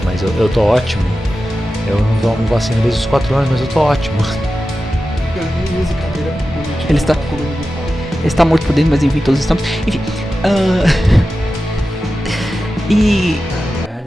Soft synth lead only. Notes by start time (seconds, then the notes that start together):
Already playing: B4
0.27 A4
0.51 B4
1.26 A4
1.75 B4
2.00 C#5
2.24 E5
2.72 C#5
3.20 C#5
4.19 C#5
4.44 F#5
5.19 E5
5.91 D5
6.15 E5
6.66 C#5
6.90 B4
8.38 B4
9.09 A4
9.84 C#5
10.33 B4
10.81 A4
13.01 B4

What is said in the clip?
Mas eu, eu tô ótimo. Eu não tomo vacina desde os 4 anos, mas eu tô ótimo. Eu nem uso cadeira pro notebook Ele está- a coluna do pai. Ele está morto por dentro, mas enfim, todos estamos. Enfim. ah, e Ai, ai,